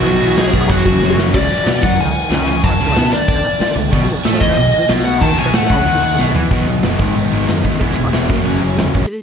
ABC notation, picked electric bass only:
X:1
M:4/4
L:1/8
Q:1/4=186
K:Bmix
V:1 name="Picked electric bass" clef=bass
B,,, B,,, B,,, B,,, F,,,2 F,,, F,,, | C,, z B,, F,, C,, z C,,2 | F,, C,, B,, z4 C,, | B,,, z A,, E,, B,,, z B,,,2 |
D,, B,,, A,, C,, D,,2 B,,, E,, | B,,, B,,, F,,, G,,, G,,, G,,, F,, G,,, | E,,, E,,, E,,, F,,, F,,, F,,, E,, ^A,,, |]